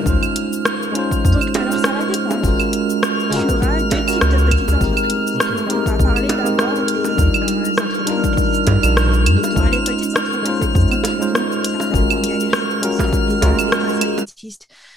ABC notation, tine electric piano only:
X:1
M:4/4
L:1/16
Q:"Swing 16ths" 1/4=101
K:Dblyd
V:1 name="Tine electric piano"
[A,DEFc]6 [A,DEFc]4- [A,DEFc] [A,DEFc] z4 | [A,DF_GB]6 [A,DFGB]4- [A,DFGB] [A,DFGB] z4 | [A,CEGB]6 [A,CEGB]4- [A,CEGB] [A,CEGB] z4 | [G,=DEFB]6 [G,DEFB]4- [G,DEFB] [G,DEFB] z4 |
[A,DEFc]6 [A,DEFc]4- [A,DEFc] [A,DEFc] z4 | [A,DF_GB]6 [A,DFGB]4 [A,DFGB] z4 z |]